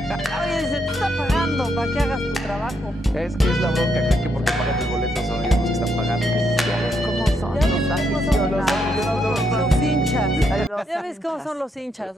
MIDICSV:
0, 0, Header, 1, 6, 480
1, 0, Start_track
1, 0, Tempo, 701754
1, 886, Time_signature, 6, 3, 24, 8
1, 7298, End_track
2, 0, Start_track
2, 0, Title_t, "Lead electric guitar"
2, 0, Program_c, 0, 29
2, 0, Note_on_c, 0, 77, 69
2, 130, Note_on_c, 0, 74, 52
2, 134, Note_off_c, 0, 77, 0
2, 172, Note_off_c, 0, 74, 0
2, 181, Note_on_c, 0, 75, 75
2, 606, Note_on_c, 0, 70, 52
2, 619, Note_off_c, 0, 75, 0
2, 650, Note_off_c, 0, 70, 0
2, 653, Note_on_c, 0, 71, 65
2, 897, Note_off_c, 0, 71, 0
2, 901, Note_on_c, 0, 70, 62
2, 1587, Note_off_c, 0, 70, 0
2, 2340, Note_on_c, 0, 71, 89
2, 2574, Note_on_c, 0, 75, 81
2, 2580, Note_off_c, 0, 71, 0
2, 2794, Note_off_c, 0, 75, 0
2, 2818, Note_on_c, 0, 77, 92
2, 2881, Note_off_c, 0, 77, 0
2, 3055, Note_on_c, 0, 78, 96
2, 3504, Note_off_c, 0, 78, 0
2, 3534, Note_on_c, 0, 77, 85
2, 3724, Note_off_c, 0, 77, 0
2, 3727, Note_on_c, 0, 78, 71
2, 3771, Note_off_c, 0, 78, 0
2, 3775, Note_on_c, 0, 77, 97
2, 4251, Note_on_c, 0, 75, 92
2, 4265, Note_off_c, 0, 77, 0
2, 4495, Note_off_c, 0, 75, 0
2, 4498, Note_on_c, 0, 74, 88
2, 5005, Note_off_c, 0, 74, 0
2, 5226, Note_on_c, 0, 73, 101
2, 5458, Note_off_c, 0, 73, 0
2, 5461, Note_on_c, 0, 76, 88
2, 5701, Note_off_c, 0, 76, 0
2, 5703, Note_on_c, 0, 78, 101
2, 5766, Note_off_c, 0, 78, 0
2, 5940, Note_on_c, 0, 80, 98
2, 6416, Note_off_c, 0, 80, 0
2, 6419, Note_on_c, 0, 78, 97
2, 6649, Note_off_c, 0, 78, 0
2, 6657, Note_on_c, 0, 78, 105
2, 7130, Note_off_c, 0, 78, 0
2, 7133, Note_on_c, 0, 77, 93
2, 7298, Note_off_c, 0, 77, 0
2, 7298, End_track
3, 0, Start_track
3, 0, Title_t, "Tonewheel organ"
3, 0, Program_c, 1, 16
3, 2327, Note_on_c, 1, 68, 61
3, 2330, Note_on_c, 1, 46, 67
3, 2331, Note_on_c, 1, 71, 62
3, 2332, Note_on_c, 1, 53, 58
3, 5181, Note_off_c, 1, 46, 0
3, 5181, Note_off_c, 1, 71, 0
3, 5182, Note_off_c, 1, 53, 0
3, 5205, Note_on_c, 1, 54, 68
3, 5205, Note_on_c, 1, 76, 74
3, 5207, Note_on_c, 1, 70, 62
3, 5209, Note_on_c, 1, 66, 65
3, 6620, Note_off_c, 1, 68, 0
3, 6632, Note_off_c, 1, 54, 0
3, 6632, Note_off_c, 1, 76, 0
3, 6645, Note_on_c, 1, 73, 66
3, 6646, Note_on_c, 1, 47, 69
3, 6646, Note_on_c, 1, 75, 78
3, 7298, Note_off_c, 1, 47, 0
3, 7298, Note_off_c, 1, 66, 0
3, 7298, Note_off_c, 1, 70, 0
3, 7298, Note_off_c, 1, 73, 0
3, 7298, Note_off_c, 1, 75, 0
3, 7298, End_track
4, 0, Start_track
4, 0, Title_t, "Tine electric piano"
4, 0, Program_c, 2, 4
4, 0, Control_c, 2, 64, 127
4, 0, Note_on_c, 2, 46, 48
4, 0, Note_on_c, 2, 53, 55
4, 0, Note_on_c, 2, 56, 49
4, 0, Note_on_c, 2, 61, 59
4, 852, Note_off_c, 2, 53, 0
4, 860, Note_off_c, 2, 56, 0
4, 870, Note_off_c, 2, 46, 0
4, 875, Note_on_c, 2, 53, 54
4, 879, Note_off_c, 2, 61, 0
4, 893, Note_on_c, 2, 56, 49
4, 914, Note_on_c, 2, 58, 49
4, 930, Note_on_c, 2, 61, 57
4, 2293, Note_off_c, 2, 53, 0
4, 2303, Note_off_c, 2, 56, 0
4, 2309, Note_on_c, 2, 53, 58
4, 2313, Note_off_c, 2, 58, 0
4, 2321, Note_off_c, 2, 61, 0
4, 2329, Note_on_c, 2, 56, 57
4, 2336, Control_c, 2, 64, 0
4, 2348, Note_on_c, 2, 59, 57
4, 2369, Note_on_c, 2, 50, 74
4, 2448, Control_c, 2, 64, 127
4, 3730, Note_off_c, 2, 53, 0
4, 3741, Note_off_c, 2, 56, 0
4, 3750, Note_off_c, 2, 59, 0
4, 3752, Note_on_c, 2, 53, 60
4, 3760, Note_off_c, 2, 50, 0
4, 3771, Note_on_c, 2, 56, 61
4, 3789, Note_on_c, 2, 59, 58
4, 3810, Note_on_c, 2, 64, 56
4, 3833, Note_off_c, 2, 64, 0
4, 3854, Note_on_c, 2, 65, 71
4, 5172, Note_off_c, 2, 53, 0
4, 5181, Note_off_c, 2, 56, 0
4, 5190, Note_on_c, 2, 52, 63
4, 5191, Note_off_c, 2, 59, 0
4, 5212, Note_on_c, 2, 56, 58
4, 5216, Control_c, 2, 64, 0
4, 5223, Note_off_c, 2, 65, 0
4, 5230, Note_on_c, 2, 58, 63
4, 5249, Note_on_c, 2, 61, 76
4, 5337, Control_c, 2, 64, 127
4, 6611, Note_off_c, 2, 52, 0
4, 6618, Note_on_c, 2, 51, 68
4, 6622, Note_off_c, 2, 56, 0
4, 6631, Note_off_c, 2, 58, 0
4, 6638, Note_on_c, 2, 54, 56
4, 6640, Note_off_c, 2, 61, 0
4, 6654, Control_c, 2, 64, 0
4, 6659, Note_on_c, 2, 58, 56
4, 6680, Note_on_c, 2, 61, 73
4, 6777, Control_c, 2, 64, 127
4, 7298, Note_off_c, 2, 51, 0
4, 7298, Note_off_c, 2, 54, 0
4, 7298, Note_off_c, 2, 58, 0
4, 7298, Note_off_c, 2, 61, 0
4, 7298, End_track
5, 0, Start_track
5, 0, Title_t, "Analog synth bass"
5, 0, Program_c, 3, 38
5, 0, Note_on_c, 3, 30, 97
5, 860, Note_off_c, 3, 30, 0
5, 892, Note_on_c, 3, 30, 97
5, 1822, Note_off_c, 3, 30, 0
5, 1847, Note_on_c, 3, 32, 85
5, 2063, Note_off_c, 3, 32, 0
5, 2095, Note_on_c, 3, 32, 94
5, 2307, Note_off_c, 3, 32, 0
5, 2331, Note_on_c, 3, 34, 96
5, 3261, Note_off_c, 3, 34, 0
5, 3293, Note_on_c, 3, 35, 88
5, 3506, Note_off_c, 3, 35, 0
5, 3528, Note_on_c, 3, 32, 97
5, 3743, Note_off_c, 3, 32, 0
5, 3773, Note_on_c, 3, 34, 113
5, 4703, Note_off_c, 3, 34, 0
5, 4734, Note_on_c, 3, 34, 89
5, 4947, Note_off_c, 3, 34, 0
5, 4980, Note_on_c, 3, 29, 100
5, 5190, Note_off_c, 3, 29, 0
5, 5210, Note_on_c, 3, 30, 104
5, 6141, Note_off_c, 3, 30, 0
5, 6178, Note_on_c, 3, 32, 81
5, 6389, Note_off_c, 3, 32, 0
5, 6414, Note_on_c, 3, 34, 96
5, 6626, Note_off_c, 3, 34, 0
5, 6646, Note_on_c, 3, 35, 100
5, 7298, Note_off_c, 3, 35, 0
5, 7298, End_track
6, 0, Start_track
6, 0, Title_t, "Drums"
6, 165, Note_on_c, 9, 42, 59
6, 176, Note_on_c, 9, 26, 95
6, 233, Note_off_c, 9, 42, 0
6, 245, Note_off_c, 9, 26, 0
6, 407, Note_on_c, 9, 42, 49
6, 475, Note_off_c, 9, 42, 0
6, 641, Note_on_c, 9, 42, 68
6, 709, Note_off_c, 9, 42, 0
6, 887, Note_on_c, 9, 36, 97
6, 888, Note_on_c, 9, 42, 59
6, 955, Note_off_c, 9, 36, 0
6, 956, Note_off_c, 9, 42, 0
6, 1127, Note_on_c, 9, 42, 51
6, 1195, Note_off_c, 9, 42, 0
6, 1366, Note_on_c, 9, 42, 51
6, 1368, Note_on_c, 9, 36, 71
6, 1434, Note_off_c, 9, 42, 0
6, 1436, Note_off_c, 9, 36, 0
6, 1606, Note_on_c, 9, 42, 60
6, 1617, Note_on_c, 9, 26, 99
6, 1674, Note_off_c, 9, 42, 0
6, 1685, Note_off_c, 9, 26, 0
6, 1843, Note_on_c, 9, 42, 49
6, 1911, Note_off_c, 9, 42, 0
6, 2081, Note_on_c, 9, 42, 70
6, 2092, Note_on_c, 9, 36, 80
6, 2149, Note_off_c, 9, 42, 0
6, 2161, Note_off_c, 9, 36, 0
6, 2327, Note_on_c, 9, 36, 111
6, 2327, Note_on_c, 9, 42, 60
6, 2396, Note_off_c, 9, 36, 0
6, 2396, Note_off_c, 9, 42, 0
6, 2567, Note_on_c, 9, 42, 58
6, 2636, Note_off_c, 9, 42, 0
6, 2811, Note_on_c, 9, 36, 87
6, 2813, Note_on_c, 9, 42, 59
6, 2879, Note_off_c, 9, 36, 0
6, 2881, Note_off_c, 9, 42, 0
6, 3053, Note_on_c, 9, 42, 71
6, 3065, Note_on_c, 9, 39, 117
6, 3122, Note_off_c, 9, 42, 0
6, 3133, Note_off_c, 9, 39, 0
6, 3289, Note_on_c, 9, 42, 60
6, 3358, Note_off_c, 9, 42, 0
6, 3527, Note_on_c, 9, 42, 85
6, 3595, Note_off_c, 9, 42, 0
6, 3770, Note_on_c, 9, 36, 109
6, 3771, Note_on_c, 9, 42, 67
6, 3838, Note_off_c, 9, 36, 0
6, 3840, Note_off_c, 9, 42, 0
6, 4012, Note_on_c, 9, 42, 61
6, 4081, Note_off_c, 9, 42, 0
6, 4258, Note_on_c, 9, 42, 57
6, 4327, Note_off_c, 9, 42, 0
6, 4499, Note_on_c, 9, 42, 74
6, 4511, Note_on_c, 9, 39, 116
6, 4568, Note_off_c, 9, 42, 0
6, 4579, Note_off_c, 9, 39, 0
6, 4732, Note_on_c, 9, 42, 58
6, 4801, Note_off_c, 9, 42, 0
6, 4966, Note_on_c, 9, 42, 85
6, 4974, Note_on_c, 9, 36, 96
6, 5034, Note_off_c, 9, 42, 0
6, 5042, Note_off_c, 9, 36, 0
6, 5208, Note_on_c, 9, 36, 107
6, 5212, Note_on_c, 9, 42, 68
6, 5276, Note_off_c, 9, 36, 0
6, 5280, Note_off_c, 9, 42, 0
6, 5450, Note_on_c, 9, 42, 59
6, 5518, Note_off_c, 9, 42, 0
6, 5689, Note_on_c, 9, 36, 87
6, 5693, Note_on_c, 9, 42, 61
6, 5758, Note_off_c, 9, 36, 0
6, 5761, Note_off_c, 9, 42, 0
6, 5930, Note_on_c, 9, 42, 76
6, 5941, Note_on_c, 9, 39, 116
6, 5998, Note_off_c, 9, 42, 0
6, 6010, Note_off_c, 9, 39, 0
6, 6170, Note_on_c, 9, 42, 63
6, 6239, Note_off_c, 9, 42, 0
6, 6401, Note_on_c, 9, 42, 86
6, 6470, Note_off_c, 9, 42, 0
6, 6644, Note_on_c, 9, 36, 109
6, 6644, Note_on_c, 9, 42, 60
6, 6713, Note_off_c, 9, 36, 0
6, 6713, Note_off_c, 9, 42, 0
6, 6884, Note_on_c, 9, 42, 60
6, 6953, Note_off_c, 9, 42, 0
6, 7125, Note_on_c, 9, 42, 60
6, 7126, Note_on_c, 9, 36, 87
6, 7193, Note_off_c, 9, 42, 0
6, 7195, Note_off_c, 9, 36, 0
6, 7298, End_track
0, 0, End_of_file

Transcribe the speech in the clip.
Oye, se te está pagando para que hagas tu trabajo. Es que es la bronca, creen que porque pagan el boleto son ellos los que están pagando. Pues ya ves cómo son Ya los cómo son. aficionados. Los aficionados luego sí Los hinchas. Ay, los Ya ves cómo son los hinchas.